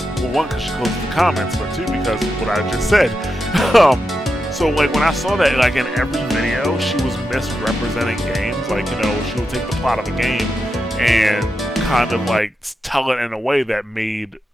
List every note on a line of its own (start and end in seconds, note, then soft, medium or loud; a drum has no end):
0.00 0.13 F#1 loud
0.00 4.22 C#3 medium
0.00 9.68 F#3 medium
0.00 0.30 A3 medium
0.00 4.22 A3 medium
0.00 0.30 F#4 medium
0.00 4.22 F#4 medium
0.00 0.30 E5 medium
0.00 closed hi-hat medium
0.00 tambourine medium
0.00 impact medium
0.17 0.30 F#1 medium
0.17 0.40 F#4 medium
0.17 kick loud
0.17 closed hi-hat loud
0.17 tambourine medium
0.34 0.55 A3 medium
0.34 0.55 F#4 medium
0.34 0.55 C#5 medium
0.34 tambourine soft
0.51 0.77 F#1 medium
0.51 0.83 A4 medium
0.51 kick loud
0.51 closed hi-hat medium
0.68 0.81 A3 medium
0.68 0.81 F#4 medium
0.68 0.81 F#5 loud
0.68 closed hi-hat medium
0.68 tambourine medium
0.85 1.11 F#1 medium
0.85 1.09 F#3 medium
0.85 0.98 A3 medium
0.85 0.98 F#4 medium
0.85 0.98 F#5 loud
0.85 snare loud
0.85 closed hi-hat loud
0.85 tambourine medium
1.02 tambourine soft
1.19 1.45 F#2 loud
1.19 closed hi-hat medium
1.36 1.50 A3 medium
1.36 1.50 F#4 medium
1.36 1.50 E5 loud
1.36 closed hi-hat medium
1.36 tambourine medium
1.53 1.80 F#1 loud
1.53 1.77 A3 medium
1.53 1.75 A3 loud
1.53 1.75 F#4 medium
1.53 1.75 C#5 loud
1.53 kick loud
1.53 closed hi-hat loud
1.53 tambourine medium
1.70 tambourine soft
1.87 2.14 F#1 loud
1.87 2.01 C#4 medium
1.87 closed hi-hat medium
2.05 2.18 A3 medium
2.05 2.18 F#4 medium
2.05 2.18 C#5 medium
2.05 closed hi-hat medium
2.05 tambourine medium
2.21 2.48 F#1 loud
2.21 2.45 F#4 medium
2.21 snare loud
2.21 closed hi-hat loud
2.21 tambourine soft
2.39 tambourine soft
2.55 2.69 F#2 medium
2.55 3.03 A3 medium
2.55 3.03 F#4 medium
2.55 2.88 A4 medium
2.55 3.03 E5 medium
2.55 closed hi-hat medium
2.72 2.86 F#1 loud
2.72 closed hi-hat medium
2.72 tambourine medium
2.90 3.03 F#1 medium
2.90 3.13 F#3 medium
2.90 kick loud
2.90 closed hi-hat loud
2.90 tambourine soft
3.07 3.28 A3 medium
3.07 3.28 F#4 medium
3.07 3.28 C#5 medium
3.07 tambourine soft
3.24 3.50 F#1 medium
3.24 closed hi-hat medium
3.41 3.54 A3 medium
3.41 3.54 F#4 medium
3.41 3.54 F#5 loud
3.41 closed hi-hat medium
3.41 tambourine medium
3.58 3.84 F#1 medium
3.58 3.81 A3 medium
3.58 3.71 A3 loud
3.58 3.71 F#4 medium
3.58 3.71 F#5 loud
3.58 snare loud
3.58 closed hi-hat loud
3.58 tambourine medium
3.75 tambourine soft
3.92 4.18 F#2 loud
3.92 4.06 C#4 medium
3.92 kick loud
3.92 closed hi-hat medium
4.09 4.22 A3 medium
4.09 4.22 F#4 medium
4.09 4.22 E5 loud
4.09 closed hi-hat medium
4.09 tambourine medium
4.26 4.52 F#1 loud
4.26 9.68 D3 medium
4.26 6.96 B3 medium
4.26 4.47 B3 loud
4.26 9.67 D4 medium
4.26 4.50 D4 medium
4.26 4.47 D4 medium
4.26 4.47 C#5 loud
4.26 kick loud
4.26 closed hi-hat loud
4.26 tambourine medium
4.43 tambourine soft
4.60 4.86 F#1 loud
4.60 4.92 F#4 medium
4.60 closed hi-hat medium
4.77 4.90 B3 medium
4.77 4.90 D4 medium
4.77 4.90 C#5 medium
4.77 closed hi-hat medium
4.77 tambourine medium
4.94 5.21 F#1 loud
4.94 5.18 F#3 medium
4.94 snare loud
4.94 closed hi-hat loud
4.94 tambourine soft
5.11 tambourine soft
5.28 5.42 F#2 medium
5.28 5.75 B3 medium
5.28 5.75 D4 medium
5.28 5.75 D5 medium
5.28 kick medium
5.28 closed hi-hat medium
5.45 5.59 F#1 loud
5.45 closed hi-hat medium
5.45 tambourine medium
5.62 5.76 F#1 medium
5.62 5.86 B3 medium
5.62 kick loud
5.62 closed hi-hat medium
5.62 tambourine soft
5.79 6.01 B3 medium
5.79 6.01 D4 medium
5.79 6.01 C#5 loud
5.79 tambourine soft
5.96 6.23 F#1 medium
5.96 6.11 C#4 medium
5.96 kick loud
5.96 closed hi-hat medium
6.14 6.27 B3 loud
6.14 6.27 D4 medium
6.14 6.27 E5 loud
6.14 closed hi-hat medium
6.14 tambourine medium
6.30 6.57 F#1 medium
6.30 6.44 B3 medium
6.30 6.54 D4 medium
6.30 6.44 D4 medium
6.30 6.44 E5 loud
6.30 snare loud
6.30 closed hi-hat loud
6.30 tambourine soft
6.48 tambourine soft
6.65 6.91 F#2 loud
6.65 6.97 F#4 medium
6.65 closed hi-hat medium
6.82 6.95 B3 medium
6.82 6.95 D4 medium
6.82 6.95 D5 loud
6.82 closed hi-hat medium
6.82 tambourine medium
6.99 7.25 F#1 loud
6.99 7.22 F#3 medium
6.99 12.38 A3 medium
6.99 7.20 B3 medium
6.99 7.20 D4 medium
6.99 7.20 C#5 loud
6.99 kick loud
6.99 closed hi-hat loud
6.99 tambourine soft
7.16 tambourine soft
7.33 7.59 F#1 loud
7.33 closed hi-hat medium
7.50 7.63 B3 medium
7.50 7.63 D4 medium
7.50 7.63 C#5 loud
7.50 closed hi-hat medium
7.50 tambourine medium
7.67 7.93 F#1 loud
7.67 7.90 B3 medium
7.67 snare loud
7.67 closed hi-hat medium
7.67 tambourine soft
7.84 tambourine soft
8.01 8.14 F#2 medium
8.01 8.48 B3 medium
8.01 8.15 C#4 medium
8.01 8.48 D4 medium
8.01 8.48 D5 medium
8.01 closed hi-hat medium
8.18 8.31 F#1 loud
8.18 closed hi-hat medium
8.18 tambourine medium
8.35 8.62 F#1 medium
8.35 8.59 D4 medium
8.35 kick loud
8.35 closed hi-hat medium
8.35 tambourine soft
8.52 8.73 B3 medium
8.52 8.73 D4 medium
8.52 8.73 C#5 loud
8.52 tambourine soft
8.69 8.96 F#1 medium
8.69 8.93 F#4 medium
8.69 closed hi-hat medium
8.86 9.00 B3 medium
8.86 9.00 D4 medium
8.86 9.00 E5 loud
8.86 closed hi-hat medium
8.86 tambourine medium
9.03 9.30 F#1 medium
9.03 9.17 B3 medium
9.03 9.27 C#4 medium
9.03 9.17 D4 medium
9.03 9.17 E5 loud
9.03 snare loud
9.03 closed hi-hat medium
9.03 tambourine soft
9.20 tambourine soft
9.37 9.64 F#1 loud
9.37 9.52 B4 loud
9.37 kick loud
9.37 closed hi-hat medium
9.54 9.68 B3 medium
9.54 9.68 D4 medium
9.54 9.68 D5 loud
9.54 closed hi-hat medium
9.54 tambourine medium
9.71 9.98 F#1 loud
9.71 12.38 B2 medium
9.71 9.95 E3 medium
9.71 12.38 E3 medium
9.71 9.93 A3 loud
9.71 12.38 E4 medium
9.71 9.93 E4 medium
9.71 9.93 B4 loud
9.71 kick loud
9.71 closed hi-hat medium
9.71 tambourine medium
9.89 tambourine soft
10.06 10.32 F#1 loud
10.06 closed hi-hat medium
10.23 10.36 A3 medium
10.23 10.36 E4 medium
10.23 10.36 B4 loud
10.23 closed hi-hat medium
10.23 tambourine medium
10.40 10.66 F#1 medium
10.40 10.63 A3 medium
10.40 snare loud
10.40 closed hi-hat medium
10.40 tambourine soft
10.57 tambourine soft
10.74 10.87 F#2 medium
10.74 11.21 A3 medium
10.74 10.88 B3 medium
10.74 11.21 E4 medium
10.74 11.21 C#5 medium
10.74 kick medium
10.74 closed hi-hat medium
10.91 11.04 F#1 loud
10.91 closed hi-hat medium
10.91 tambourine medium
11.08 11.21 F#1 medium
11.08 11.31 E4 medium
11.08 kick loud
11.08 closed hi-hat medium
11.08 tambourine soft
11.25 11.46 A3 medium
11.25 11.46 E4 medium
11.25 11.46 B4 medium
11.25 tambourine soft
11.42 11.68 F#1 medium
11.42 11.74 A4 medium
11.42 kick loud
11.42 closed hi-hat medium
11.59 11.72 A3 medium
11.59 11.72 E4 medium
11.59 11.72 D5 loud
11.59 closed hi-hat medium
11.59 tambourine medium
11.76 12.02 F#1 medium
11.76 12.00 E3 medium
11.76 11.89 A3 medium
11.76 11.89 E4 medium
11.76 11.89 D5 loud
11.76 snare loud
11.76 closed hi-hat medium
11.76 tambourine soft
11.93 tambourine soft
12.10 12.37 F#2 loud
12.10 closed hi-hat medium
12.27 12.38 A3 medium
12.27 12.38 E4 medium
12.27 12.38 C#5 loud
12.27 closed hi-hat medium
12.27 tambourine medium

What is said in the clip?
Well, one because she closes the comments, but two because what I just said. um, so like when I saw that, like in every video, she was misrepresenting games. Like you know, she would take the plot of a game and kind of like tell it in a way that made